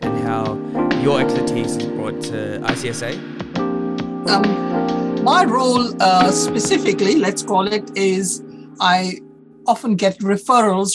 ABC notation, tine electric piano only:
X:1
M:4/4
L:1/16
Q:"Swing 16ths" 1/4=68
K:Cm
V:1 name="Tine electric piano"
[E,B,CDG]3 [E,B,CDF]2 [D,E,B,CDB]6- [D,E,B,CDB] z4 | [F,B,CDG]3 [F,B,CDG]2 [F,B,CDB]6- [F,B,CDB] [_F,_C_DEA]2 [E,B,=C=DG]2- | [E,B,CDG]16 |]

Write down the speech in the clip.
and how your expertise is brought to ICSA? Um, my role uh, specifically, let's call it, is I often get referrals